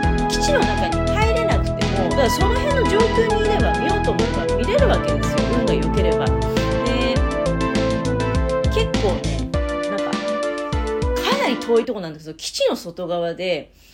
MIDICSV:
0, 0, Header, 1, 7, 480
1, 0, Start_track
1, 0, Key_signature, 0, "minor"
1, 0, Tempo, 594059
1, 26, Time_signature, 4, 2, 24, 8
1, 9573, End_track
2, 0, Start_track
2, 0, Title_t, "Analog synth lead"
2, 0, Program_c, 0, 81
2, 0, Note_on_c, 0, 80, 117
2, 260, Note_off_c, 0, 80, 0
2, 265, Note_on_c, 0, 80, 116
2, 746, Note_on_c, 0, 76, 108
2, 758, Note_off_c, 0, 80, 0
2, 981, Note_off_c, 0, 76, 0
2, 985, Note_on_c, 0, 76, 107
2, 1433, Note_off_c, 0, 76, 0
2, 1707, Note_on_c, 0, 83, 115
2, 2154, Note_off_c, 0, 83, 0
2, 2187, Note_on_c, 0, 83, 119
2, 2666, Note_on_c, 0, 80, 110
2, 2679, Note_off_c, 0, 83, 0
2, 2902, Note_off_c, 0, 80, 0
2, 2907, Note_on_c, 0, 80, 118
2, 3354, Note_off_c, 0, 80, 0
2, 3386, Note_on_c, 0, 71, 98
2, 3867, Note_on_c, 0, 74, 106
2, 3879, Note_off_c, 0, 71, 0
2, 4347, Note_on_c, 0, 72, 99
2, 4359, Note_off_c, 0, 74, 0
2, 4587, Note_on_c, 0, 69, 104
2, 4599, Note_off_c, 0, 72, 0
2, 5306, Note_on_c, 0, 72, 100
2, 5319, Note_off_c, 0, 69, 0
2, 5787, Note_on_c, 0, 74, 104
2, 5799, Note_off_c, 0, 72, 0
2, 6027, Note_on_c, 0, 72, 102
2, 6039, Note_off_c, 0, 74, 0
2, 6507, Note_on_c, 0, 71, 91
2, 6519, Note_off_c, 0, 72, 0
2, 6747, Note_on_c, 0, 72, 94
2, 6759, Note_off_c, 0, 71, 0
2, 7466, Note_off_c, 0, 72, 0
2, 7707, Note_on_c, 0, 74, 114
2, 8154, Note_off_c, 0, 74, 0
2, 8187, Note_on_c, 0, 74, 108
2, 8667, Note_on_c, 0, 69, 95
2, 8679, Note_off_c, 0, 74, 0
2, 8907, Note_on_c, 0, 71, 88
2, 8919, Note_off_c, 0, 69, 0
2, 9386, Note_off_c, 0, 71, 0
2, 9573, End_track
3, 0, Start_track
3, 0, Title_t, "Synth keys"
3, 0, Program_c, 1, 88
3, 26, Note_on_c, 1, 59, 74
3, 26, Note_on_c, 1, 64, 70
3, 26, Note_on_c, 1, 68, 82
3, 337, Note_off_c, 1, 59, 0
3, 337, Note_off_c, 1, 64, 0
3, 337, Note_off_c, 1, 68, 0
3, 386, Note_on_c, 1, 59, 72
3, 386, Note_on_c, 1, 64, 69
3, 386, Note_on_c, 1, 68, 81
3, 1215, Note_off_c, 1, 59, 0
3, 1215, Note_off_c, 1, 64, 0
3, 1215, Note_off_c, 1, 68, 0
3, 1466, Note_on_c, 1, 59, 76
3, 1466, Note_on_c, 1, 64, 69
3, 1466, Note_on_c, 1, 68, 85
3, 1880, Note_off_c, 1, 59, 0
3, 1880, Note_off_c, 1, 64, 0
3, 1880, Note_off_c, 1, 68, 0
3, 1946, Note_on_c, 1, 59, 74
3, 1946, Note_on_c, 1, 64, 69
3, 1946, Note_on_c, 1, 68, 84
3, 2257, Note_off_c, 1, 59, 0
3, 2257, Note_off_c, 1, 64, 0
3, 2257, Note_off_c, 1, 68, 0
3, 2306, Note_on_c, 1, 59, 74
3, 2306, Note_on_c, 1, 64, 67
3, 2306, Note_on_c, 1, 68, 81
3, 2720, Note_off_c, 1, 59, 0
3, 2720, Note_off_c, 1, 64, 0
3, 2720, Note_off_c, 1, 68, 0
3, 2786, Note_on_c, 1, 59, 75
3, 2786, Note_on_c, 1, 64, 67
3, 2786, Note_on_c, 1, 68, 82
3, 3614, Note_off_c, 1, 59, 0
3, 3614, Note_off_c, 1, 64, 0
3, 3614, Note_off_c, 1, 68, 0
3, 3866, Note_on_c, 1, 60, 76
3, 3866, Note_on_c, 1, 64, 71
3, 3866, Note_on_c, 1, 69, 81
3, 4177, Note_off_c, 1, 60, 0
3, 4177, Note_off_c, 1, 64, 0
3, 4177, Note_off_c, 1, 69, 0
3, 4226, Note_on_c, 1, 60, 74
3, 4226, Note_on_c, 1, 64, 67
3, 4226, Note_on_c, 1, 69, 80
3, 5054, Note_off_c, 1, 60, 0
3, 5054, Note_off_c, 1, 69, 0
3, 5055, Note_off_c, 1, 64, 0
3, 5306, Note_on_c, 1, 60, 76
3, 5306, Note_on_c, 1, 64, 69
3, 5306, Note_on_c, 1, 69, 80
3, 5720, Note_off_c, 1, 60, 0
3, 5720, Note_off_c, 1, 64, 0
3, 5720, Note_off_c, 1, 69, 0
3, 5786, Note_on_c, 1, 60, 74
3, 5786, Note_on_c, 1, 64, 66
3, 5786, Note_on_c, 1, 69, 82
3, 6097, Note_off_c, 1, 60, 0
3, 6097, Note_off_c, 1, 64, 0
3, 6097, Note_off_c, 1, 69, 0
3, 6146, Note_on_c, 1, 60, 74
3, 6146, Note_on_c, 1, 64, 70
3, 6146, Note_on_c, 1, 69, 81
3, 6560, Note_off_c, 1, 60, 0
3, 6560, Note_off_c, 1, 64, 0
3, 6560, Note_off_c, 1, 69, 0
3, 6626, Note_on_c, 1, 60, 73
3, 6626, Note_on_c, 1, 64, 66
3, 6626, Note_on_c, 1, 69, 81
3, 7455, Note_off_c, 1, 60, 0
3, 7455, Note_off_c, 1, 64, 0
3, 7455, Note_off_c, 1, 69, 0
3, 7706, Note_on_c, 1, 62, 70
3, 7706, Note_on_c, 1, 65, 64
3, 7706, Note_on_c, 1, 71, 77
3, 8016, Note_off_c, 1, 65, 0
3, 8016, Note_off_c, 1, 71, 0
3, 8017, Note_off_c, 1, 62, 0
3, 8066, Note_on_c, 1, 62, 69
3, 8066, Note_on_c, 1, 65, 65
3, 8066, Note_on_c, 1, 71, 80
3, 8376, Note_off_c, 1, 65, 0
3, 8377, Note_off_c, 1, 62, 0
3, 8377, Note_off_c, 1, 71, 0
3, 8426, Note_on_c, 1, 62, 66
3, 8426, Note_on_c, 1, 65, 62
3, 8426, Note_on_c, 1, 69, 74
3, 8633, Note_off_c, 1, 62, 0
3, 8633, Note_off_c, 1, 65, 0
3, 8633, Note_off_c, 1, 69, 0
3, 8666, Note_on_c, 1, 62, 73
3, 8666, Note_on_c, 1, 65, 64
3, 8666, Note_on_c, 1, 71, 80
3, 8977, Note_off_c, 1, 62, 0
3, 8977, Note_off_c, 1, 65, 0
3, 8977, Note_off_c, 1, 71, 0
3, 9026, Note_on_c, 1, 62, 73
3, 9026, Note_on_c, 1, 65, 67
3, 9026, Note_on_c, 1, 71, 79
3, 9233, Note_off_c, 1, 62, 0
3, 9233, Note_off_c, 1, 65, 0
3, 9233, Note_off_c, 1, 71, 0
3, 9266, Note_on_c, 1, 62, 69
3, 9266, Note_on_c, 1, 65, 65
3, 9266, Note_on_c, 1, 71, 76
3, 9573, Note_off_c, 1, 62, 0
3, 9573, Note_off_c, 1, 65, 0
3, 9573, Note_off_c, 1, 71, 0
3, 9573, End_track
4, 0, Start_track
4, 0, Title_t, "Synth pluck"
4, 0, Program_c, 2, 84
4, 26, Note_on_c, 2, 52, 97
4, 97, Note_off_c, 2, 52, 0
4, 146, Note_on_c, 2, 59, 79
4, 217, Note_off_c, 2, 59, 0
4, 386, Note_on_c, 2, 52, 75
4, 457, Note_off_c, 2, 52, 0
4, 506, Note_on_c, 2, 59, 89
4, 577, Note_off_c, 2, 59, 0
4, 626, Note_on_c, 2, 76, 81
4, 696, Note_off_c, 2, 76, 0
4, 746, Note_on_c, 2, 52, 76
4, 816, Note_off_c, 2, 52, 0
4, 865, Note_on_c, 2, 59, 76
4, 936, Note_off_c, 2, 59, 0
4, 985, Note_on_c, 2, 76, 97
4, 1056, Note_off_c, 2, 76, 0
4, 1226, Note_on_c, 2, 59, 80
4, 1297, Note_off_c, 2, 59, 0
4, 1346, Note_on_c, 2, 76, 83
4, 1417, Note_off_c, 2, 76, 0
4, 1466, Note_on_c, 2, 52, 83
4, 1536, Note_off_c, 2, 52, 0
4, 1706, Note_on_c, 2, 76, 87
4, 1777, Note_off_c, 2, 76, 0
4, 1946, Note_on_c, 2, 59, 101
4, 2017, Note_off_c, 2, 59, 0
4, 2067, Note_on_c, 2, 76, 86
4, 2137, Note_off_c, 2, 76, 0
4, 2186, Note_on_c, 2, 52, 74
4, 2257, Note_off_c, 2, 52, 0
4, 2306, Note_on_c, 2, 59, 84
4, 2377, Note_off_c, 2, 59, 0
4, 2426, Note_on_c, 2, 76, 95
4, 2497, Note_off_c, 2, 76, 0
4, 2547, Note_on_c, 2, 52, 72
4, 2617, Note_off_c, 2, 52, 0
4, 2666, Note_on_c, 2, 59, 81
4, 2737, Note_off_c, 2, 59, 0
4, 2786, Note_on_c, 2, 76, 82
4, 2857, Note_off_c, 2, 76, 0
4, 2907, Note_on_c, 2, 52, 91
4, 2977, Note_off_c, 2, 52, 0
4, 3027, Note_on_c, 2, 59, 77
4, 3097, Note_off_c, 2, 59, 0
4, 3146, Note_on_c, 2, 76, 87
4, 3217, Note_off_c, 2, 76, 0
4, 3266, Note_on_c, 2, 52, 73
4, 3337, Note_off_c, 2, 52, 0
4, 3386, Note_on_c, 2, 59, 85
4, 3457, Note_off_c, 2, 59, 0
4, 3506, Note_on_c, 2, 76, 81
4, 3577, Note_off_c, 2, 76, 0
4, 3626, Note_on_c, 2, 52, 75
4, 3696, Note_off_c, 2, 52, 0
4, 3746, Note_on_c, 2, 59, 74
4, 3817, Note_off_c, 2, 59, 0
4, 3866, Note_on_c, 2, 52, 99
4, 3936, Note_off_c, 2, 52, 0
4, 3986, Note_on_c, 2, 60, 80
4, 4057, Note_off_c, 2, 60, 0
4, 4226, Note_on_c, 2, 52, 74
4, 4296, Note_off_c, 2, 52, 0
4, 4346, Note_on_c, 2, 60, 86
4, 4417, Note_off_c, 2, 60, 0
4, 4465, Note_on_c, 2, 76, 84
4, 4536, Note_off_c, 2, 76, 0
4, 4586, Note_on_c, 2, 52, 75
4, 4656, Note_off_c, 2, 52, 0
4, 4706, Note_on_c, 2, 60, 79
4, 4776, Note_off_c, 2, 60, 0
4, 4826, Note_on_c, 2, 76, 101
4, 4896, Note_off_c, 2, 76, 0
4, 5066, Note_on_c, 2, 60, 82
4, 5137, Note_off_c, 2, 60, 0
4, 5186, Note_on_c, 2, 76, 84
4, 5257, Note_off_c, 2, 76, 0
4, 5306, Note_on_c, 2, 52, 81
4, 5377, Note_off_c, 2, 52, 0
4, 5546, Note_on_c, 2, 76, 85
4, 5616, Note_off_c, 2, 76, 0
4, 5786, Note_on_c, 2, 60, 105
4, 5856, Note_off_c, 2, 60, 0
4, 5906, Note_on_c, 2, 76, 86
4, 5977, Note_off_c, 2, 76, 0
4, 6026, Note_on_c, 2, 52, 77
4, 6097, Note_off_c, 2, 52, 0
4, 6146, Note_on_c, 2, 60, 83
4, 6217, Note_off_c, 2, 60, 0
4, 6266, Note_on_c, 2, 76, 94
4, 6336, Note_off_c, 2, 76, 0
4, 6386, Note_on_c, 2, 52, 73
4, 6456, Note_off_c, 2, 52, 0
4, 6506, Note_on_c, 2, 60, 80
4, 6577, Note_off_c, 2, 60, 0
4, 6626, Note_on_c, 2, 76, 80
4, 6697, Note_off_c, 2, 76, 0
4, 6746, Note_on_c, 2, 52, 89
4, 6817, Note_off_c, 2, 52, 0
4, 6866, Note_on_c, 2, 60, 75
4, 6936, Note_off_c, 2, 60, 0
4, 6986, Note_on_c, 2, 76, 84
4, 7057, Note_off_c, 2, 76, 0
4, 7106, Note_on_c, 2, 52, 73
4, 7177, Note_off_c, 2, 52, 0
4, 7226, Note_on_c, 2, 60, 85
4, 7296, Note_off_c, 2, 60, 0
4, 7346, Note_on_c, 2, 76, 83
4, 7416, Note_off_c, 2, 76, 0
4, 7466, Note_on_c, 2, 52, 76
4, 7536, Note_off_c, 2, 52, 0
4, 7585, Note_on_c, 2, 60, 76
4, 7656, Note_off_c, 2, 60, 0
4, 9573, End_track
5, 0, Start_track
5, 0, Title_t, "Analog synth pad"
5, 0, Program_c, 3, 89
5, 0, Note_on_c, 3, 52, 78
5, 26, Note_on_c, 3, 47, 88
5, 26, Note_on_c, 3, 56, 79
5, 26, Note_on_c, 3, 64, 97
5, 3833, Note_off_c, 3, 56, 0
5, 3834, Note_off_c, 3, 47, 0
5, 3834, Note_off_c, 3, 52, 0
5, 3866, Note_on_c, 3, 48, 84
5, 3866, Note_on_c, 3, 52, 79
5, 3866, Note_on_c, 3, 57, 80
5, 7673, Note_off_c, 3, 64, 0
5, 7674, Note_off_c, 3, 48, 0
5, 7674, Note_off_c, 3, 52, 0
5, 7674, Note_off_c, 3, 57, 0
5, 9573, End_track
6, 0, Start_track
6, 0, Title_t, "Analog synth bass"
6, 0, Program_c, 4, 38
6, 26, Note_on_c, 4, 28, 112
6, 194, Note_off_c, 4, 28, 0
6, 266, Note_on_c, 4, 28, 102
6, 434, Note_off_c, 4, 28, 0
6, 506, Note_on_c, 4, 28, 107
6, 674, Note_off_c, 4, 28, 0
6, 746, Note_on_c, 4, 28, 101
6, 998, Note_off_c, 4, 28, 0
6, 1224, Note_on_c, 4, 28, 96
6, 1393, Note_off_c, 4, 28, 0
6, 1466, Note_on_c, 4, 28, 101
6, 1634, Note_off_c, 4, 28, 0
6, 1706, Note_on_c, 4, 28, 103
6, 1874, Note_off_c, 4, 28, 0
6, 1946, Note_on_c, 4, 28, 110
6, 2114, Note_off_c, 4, 28, 0
6, 2186, Note_on_c, 4, 28, 95
6, 2354, Note_off_c, 4, 28, 0
6, 2426, Note_on_c, 4, 28, 102
6, 2594, Note_off_c, 4, 28, 0
6, 2666, Note_on_c, 4, 28, 93
6, 2918, Note_off_c, 4, 28, 0
6, 3146, Note_on_c, 4, 28, 100
6, 3314, Note_off_c, 4, 28, 0
6, 3386, Note_on_c, 4, 28, 101
6, 3554, Note_off_c, 4, 28, 0
6, 3626, Note_on_c, 4, 28, 103
6, 3794, Note_off_c, 4, 28, 0
6, 3866, Note_on_c, 4, 33, 108
6, 4034, Note_off_c, 4, 33, 0
6, 4106, Note_on_c, 4, 33, 100
6, 4274, Note_off_c, 4, 33, 0
6, 4346, Note_on_c, 4, 33, 103
6, 4514, Note_off_c, 4, 33, 0
6, 4586, Note_on_c, 4, 33, 103
6, 4838, Note_off_c, 4, 33, 0
6, 5064, Note_on_c, 4, 33, 91
6, 5233, Note_off_c, 4, 33, 0
6, 5306, Note_on_c, 4, 33, 106
6, 5474, Note_off_c, 4, 33, 0
6, 5546, Note_on_c, 4, 33, 106
6, 5714, Note_off_c, 4, 33, 0
6, 5786, Note_on_c, 4, 33, 104
6, 5954, Note_off_c, 4, 33, 0
6, 6026, Note_on_c, 4, 33, 106
6, 6194, Note_off_c, 4, 33, 0
6, 6266, Note_on_c, 4, 33, 110
6, 6434, Note_off_c, 4, 33, 0
6, 6506, Note_on_c, 4, 33, 100
6, 6758, Note_off_c, 4, 33, 0
6, 6984, Note_on_c, 4, 33, 98
6, 7153, Note_off_c, 4, 33, 0
6, 7226, Note_on_c, 4, 33, 109
6, 7394, Note_off_c, 4, 33, 0
6, 7466, Note_on_c, 4, 33, 106
6, 7634, Note_off_c, 4, 33, 0
6, 9573, End_track
7, 0, Start_track
7, 0, Title_t, "Drums"
7, 26, Note_on_c, 9, 36, 110
7, 26, Note_on_c, 9, 42, 72
7, 107, Note_off_c, 9, 36, 0
7, 107, Note_off_c, 9, 42, 0
7, 147, Note_on_c, 9, 42, 58
7, 228, Note_off_c, 9, 42, 0
7, 266, Note_on_c, 9, 42, 77
7, 347, Note_off_c, 9, 42, 0
7, 387, Note_on_c, 9, 42, 55
7, 467, Note_off_c, 9, 42, 0
7, 504, Note_on_c, 9, 38, 105
7, 508, Note_on_c, 9, 42, 79
7, 585, Note_off_c, 9, 38, 0
7, 588, Note_off_c, 9, 42, 0
7, 627, Note_on_c, 9, 42, 54
7, 708, Note_off_c, 9, 42, 0
7, 746, Note_on_c, 9, 42, 83
7, 827, Note_off_c, 9, 42, 0
7, 868, Note_on_c, 9, 42, 58
7, 948, Note_off_c, 9, 42, 0
7, 986, Note_on_c, 9, 36, 84
7, 987, Note_on_c, 9, 42, 65
7, 1067, Note_off_c, 9, 36, 0
7, 1068, Note_off_c, 9, 42, 0
7, 1104, Note_on_c, 9, 42, 57
7, 1185, Note_off_c, 9, 42, 0
7, 1224, Note_on_c, 9, 36, 92
7, 1225, Note_on_c, 9, 42, 72
7, 1305, Note_off_c, 9, 36, 0
7, 1306, Note_off_c, 9, 42, 0
7, 1346, Note_on_c, 9, 42, 51
7, 1427, Note_off_c, 9, 42, 0
7, 1466, Note_on_c, 9, 38, 120
7, 1466, Note_on_c, 9, 42, 78
7, 1547, Note_off_c, 9, 38, 0
7, 1547, Note_off_c, 9, 42, 0
7, 1585, Note_on_c, 9, 42, 55
7, 1666, Note_off_c, 9, 42, 0
7, 1706, Note_on_c, 9, 42, 77
7, 1786, Note_off_c, 9, 42, 0
7, 1826, Note_on_c, 9, 42, 48
7, 1907, Note_off_c, 9, 42, 0
7, 1946, Note_on_c, 9, 36, 112
7, 1947, Note_on_c, 9, 42, 74
7, 2027, Note_off_c, 9, 36, 0
7, 2027, Note_off_c, 9, 42, 0
7, 2068, Note_on_c, 9, 42, 58
7, 2148, Note_off_c, 9, 42, 0
7, 2186, Note_on_c, 9, 42, 78
7, 2267, Note_off_c, 9, 42, 0
7, 2307, Note_on_c, 9, 42, 54
7, 2387, Note_off_c, 9, 42, 0
7, 2424, Note_on_c, 9, 38, 106
7, 2428, Note_on_c, 9, 42, 80
7, 2505, Note_off_c, 9, 38, 0
7, 2508, Note_off_c, 9, 42, 0
7, 2547, Note_on_c, 9, 42, 58
7, 2628, Note_off_c, 9, 42, 0
7, 2666, Note_on_c, 9, 42, 81
7, 2747, Note_off_c, 9, 42, 0
7, 2788, Note_on_c, 9, 42, 57
7, 2869, Note_off_c, 9, 42, 0
7, 2906, Note_on_c, 9, 36, 85
7, 2907, Note_on_c, 9, 42, 64
7, 2987, Note_off_c, 9, 36, 0
7, 2988, Note_off_c, 9, 42, 0
7, 3025, Note_on_c, 9, 42, 59
7, 3105, Note_off_c, 9, 42, 0
7, 3146, Note_on_c, 9, 42, 68
7, 3226, Note_off_c, 9, 42, 0
7, 3266, Note_on_c, 9, 42, 51
7, 3347, Note_off_c, 9, 42, 0
7, 3386, Note_on_c, 9, 38, 115
7, 3386, Note_on_c, 9, 42, 79
7, 3467, Note_off_c, 9, 38, 0
7, 3467, Note_off_c, 9, 42, 0
7, 3505, Note_on_c, 9, 42, 53
7, 3586, Note_off_c, 9, 42, 0
7, 3625, Note_on_c, 9, 42, 78
7, 3706, Note_off_c, 9, 42, 0
7, 3746, Note_on_c, 9, 42, 49
7, 3827, Note_off_c, 9, 42, 0
7, 3866, Note_on_c, 9, 36, 114
7, 3867, Note_on_c, 9, 42, 70
7, 3947, Note_off_c, 9, 36, 0
7, 3947, Note_off_c, 9, 42, 0
7, 3988, Note_on_c, 9, 42, 60
7, 4069, Note_off_c, 9, 42, 0
7, 4107, Note_on_c, 9, 42, 76
7, 4187, Note_off_c, 9, 42, 0
7, 4227, Note_on_c, 9, 42, 57
7, 4307, Note_off_c, 9, 42, 0
7, 4345, Note_on_c, 9, 38, 109
7, 4348, Note_on_c, 9, 42, 80
7, 4426, Note_off_c, 9, 38, 0
7, 4429, Note_off_c, 9, 42, 0
7, 4468, Note_on_c, 9, 42, 56
7, 4548, Note_off_c, 9, 42, 0
7, 4586, Note_on_c, 9, 42, 83
7, 4667, Note_off_c, 9, 42, 0
7, 4707, Note_on_c, 9, 42, 59
7, 4788, Note_off_c, 9, 42, 0
7, 4826, Note_on_c, 9, 36, 85
7, 4827, Note_on_c, 9, 42, 63
7, 4907, Note_off_c, 9, 36, 0
7, 4907, Note_off_c, 9, 42, 0
7, 4944, Note_on_c, 9, 42, 59
7, 5025, Note_off_c, 9, 42, 0
7, 5064, Note_on_c, 9, 36, 91
7, 5065, Note_on_c, 9, 42, 71
7, 5145, Note_off_c, 9, 36, 0
7, 5146, Note_off_c, 9, 42, 0
7, 5186, Note_on_c, 9, 42, 52
7, 5267, Note_off_c, 9, 42, 0
7, 5306, Note_on_c, 9, 38, 117
7, 5306, Note_on_c, 9, 42, 76
7, 5386, Note_off_c, 9, 38, 0
7, 5387, Note_off_c, 9, 42, 0
7, 5425, Note_on_c, 9, 42, 54
7, 5506, Note_off_c, 9, 42, 0
7, 5545, Note_on_c, 9, 42, 77
7, 5626, Note_off_c, 9, 42, 0
7, 5666, Note_on_c, 9, 42, 48
7, 5746, Note_off_c, 9, 42, 0
7, 5786, Note_on_c, 9, 36, 108
7, 5786, Note_on_c, 9, 42, 73
7, 5867, Note_off_c, 9, 36, 0
7, 5867, Note_off_c, 9, 42, 0
7, 5908, Note_on_c, 9, 42, 60
7, 5989, Note_off_c, 9, 42, 0
7, 6027, Note_on_c, 9, 42, 78
7, 6107, Note_off_c, 9, 42, 0
7, 6147, Note_on_c, 9, 42, 55
7, 6228, Note_off_c, 9, 42, 0
7, 6265, Note_on_c, 9, 38, 108
7, 6268, Note_on_c, 9, 42, 77
7, 6346, Note_off_c, 9, 38, 0
7, 6349, Note_off_c, 9, 42, 0
7, 6388, Note_on_c, 9, 42, 58
7, 6469, Note_off_c, 9, 42, 0
7, 6506, Note_on_c, 9, 42, 85
7, 6587, Note_off_c, 9, 42, 0
7, 6628, Note_on_c, 9, 42, 57
7, 6708, Note_off_c, 9, 42, 0
7, 6746, Note_on_c, 9, 36, 86
7, 6747, Note_on_c, 9, 42, 64
7, 6827, Note_off_c, 9, 36, 0
7, 6828, Note_off_c, 9, 42, 0
7, 6864, Note_on_c, 9, 42, 56
7, 6945, Note_off_c, 9, 42, 0
7, 6984, Note_on_c, 9, 36, 92
7, 6985, Note_on_c, 9, 42, 70
7, 7065, Note_off_c, 9, 36, 0
7, 7066, Note_off_c, 9, 42, 0
7, 7106, Note_on_c, 9, 42, 51
7, 7187, Note_off_c, 9, 42, 0
7, 7226, Note_on_c, 9, 38, 123
7, 7226, Note_on_c, 9, 42, 76
7, 7306, Note_off_c, 9, 38, 0
7, 7307, Note_off_c, 9, 42, 0
7, 7345, Note_on_c, 9, 42, 55
7, 7426, Note_off_c, 9, 42, 0
7, 7465, Note_on_c, 9, 46, 76
7, 7546, Note_off_c, 9, 46, 0
7, 7585, Note_on_c, 9, 42, 50
7, 7666, Note_off_c, 9, 42, 0
7, 7706, Note_on_c, 9, 36, 104
7, 7706, Note_on_c, 9, 42, 70
7, 7787, Note_off_c, 9, 36, 0
7, 7787, Note_off_c, 9, 42, 0
7, 7827, Note_on_c, 9, 42, 53
7, 7908, Note_off_c, 9, 42, 0
7, 7946, Note_on_c, 9, 42, 73
7, 8027, Note_off_c, 9, 42, 0
7, 8066, Note_on_c, 9, 42, 51
7, 8147, Note_off_c, 9, 42, 0
7, 8184, Note_on_c, 9, 38, 101
7, 8187, Note_on_c, 9, 42, 74
7, 8265, Note_off_c, 9, 38, 0
7, 8268, Note_off_c, 9, 42, 0
7, 8307, Note_on_c, 9, 42, 54
7, 8388, Note_off_c, 9, 42, 0
7, 8426, Note_on_c, 9, 42, 79
7, 8506, Note_off_c, 9, 42, 0
7, 8547, Note_on_c, 9, 42, 53
7, 8628, Note_off_c, 9, 42, 0
7, 8666, Note_on_c, 9, 36, 82
7, 8666, Note_on_c, 9, 42, 58
7, 8747, Note_off_c, 9, 36, 0
7, 8747, Note_off_c, 9, 42, 0
7, 8784, Note_on_c, 9, 42, 56
7, 8865, Note_off_c, 9, 42, 0
7, 8904, Note_on_c, 9, 36, 84
7, 8905, Note_on_c, 9, 42, 66
7, 8984, Note_off_c, 9, 36, 0
7, 8985, Note_off_c, 9, 42, 0
7, 9026, Note_on_c, 9, 42, 48
7, 9106, Note_off_c, 9, 42, 0
7, 9145, Note_on_c, 9, 38, 113
7, 9146, Note_on_c, 9, 42, 75
7, 9226, Note_off_c, 9, 38, 0
7, 9226, Note_off_c, 9, 42, 0
7, 9265, Note_on_c, 9, 42, 52
7, 9345, Note_off_c, 9, 42, 0
7, 9385, Note_on_c, 9, 42, 69
7, 9466, Note_off_c, 9, 42, 0
7, 9505, Note_on_c, 9, 42, 47
7, 9573, Note_off_c, 9, 42, 0
7, 9573, End_track
0, 0, End_of_file